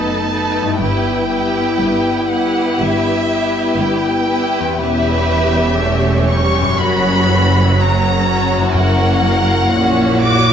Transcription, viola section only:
0.00 0.29 B3 soft
0.00 0.29 D#4 soft
0.32 0.80 B3 soft
0.32 0.79 D#4 soft
0.81 1.29 B3 soft
0.81 1.29 E4 soft
1.30 2.28 B3 soft
1.30 2.28 E4 soft
2.31 3.27 B3 soft
2.31 3.27 E4 soft
3.29 4.26 B3 soft
3.29 4.25 E4 soft
4.29 4.78 B3 soft
4.29 4.78 E4 soft
4.79 5.75 B3 medium
4.79 6.75 G4 medium
5.79 6.29 A3 soft
6.29 6.79 G3 medium
6.78 7.28 F#3 soft
6.78 7.78 F#4 medium
7.28 7.78 E3 medium
7.77 8.26 F#3 medium
7.77 8.75 C#4 soft
8.27 8.75 F#3 medium
8.76 9.73 A#3 medium
8.76 9.72 C#4 medium
9.74 10.53 A#3 soft
9.74 10.21 C#4 medium
10.22 10.53 F#4 medium

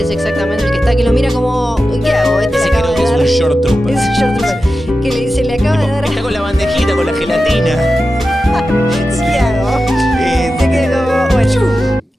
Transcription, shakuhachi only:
0.16 0.64 D5 medium
0.62 0.84 C#5 medium
2.04 2.47 D#5 loud
2.52 2.73 C#5 medium
3.95 4.38 G5 loud
4.42 4.56 F5 medium
6.59 6.79 D#5 medium
6.81 7.08 G4 medium
7.06 7.27 A#4 medium
7.28 7.55 D#5 loud
7.54 7.75 D5 medium
7.76 8.01 E5 medium
7.99 8.22 F5 medium
8.23 8.49 G5 medium
8.48 8.71 G#5 medium
8.69 8.96 B4 medium
8.94 9.17 D5 medium
9.18 9.42 F5 loud
9.42 9.65 E5 medium
9.42 9.47 F5 medium
9.66 9.92 F#5 medium
9.91 9.96 A#5 medium
9.95 10.15 A5 medium
10.14 10.39 G5 medium
10.38 10.62 F#5 medium
10.61 10.88 E5 medium
10.86 11.07 D5 medium
11.07 11.34 C#5 medium
11.32 11.58 C5 medium
11.56 11.82 A#4 medium
11.80 12.00 C5 medium

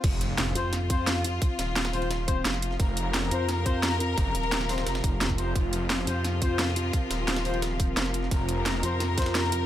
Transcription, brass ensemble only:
0.56 0.71 C4 medium
0.56 0.71 F4 medium
0.56 0.71 C5 loud
0.90 1.05 C4 medium
0.90 1.05 F4 medium
0.90 1.05 C5 loud
1.93 2.09 C4 medium
1.93 2.09 F4 medium
1.93 2.09 C5 loud
2.28 2.43 C4 loud
2.28 2.43 F4 medium
2.28 2.43 C5 loud
3.31 3.47 C4 medium
3.31 3.47 F4 medium
3.31 3.47 C5 loud
3.66 3.81 C4 loud
3.66 3.81 F4 medium
3.66 3.81 C5 loud
4.69 4.85 C4 loud
4.69 4.85 F4 medium
4.69 4.85 C5 loud
5.38 5.54 C4 medium
5.38 5.54 F4 medium
5.38 5.54 C5 medium
6.07 6.23 C4 medium
6.07 6.23 F4 medium
6.07 6.23 C5 loud
6.42 6.57 C4 medium
6.42 6.57 F4 medium
6.42 6.57 C5 loud
7.45 7.60 C4 medium
7.45 7.60 F4 medium
7.45 7.60 C5 loud
8.83 8.98 C4 medium
8.83 8.98 F4 medium
8.83 8.98 C5 loud
9.18 9.33 C4 medium
9.18 9.33 F4 medium
9.18 9.33 C5 loud

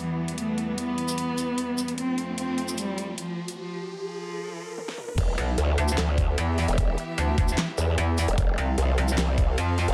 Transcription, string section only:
0.00 1.95 E2 medium
0.00 1.95 E3 medium
0.00 1.95 G3 medium
0.00 1.95 B3 medium
1.98 3.56 F2 medium
1.98 3.56 F3 medium
1.98 3.56 A3 medium
1.98 3.56 C4 medium
5.18 8.35 E3 medium
5.18 8.35 B3 medium
5.18 8.35 G4 medium
5.18 8.35 E5 medium
8.38 9.94 F3 medium
8.38 9.94 C4 medium
8.38 9.94 A4 medium
8.38 9.94 F5 medium

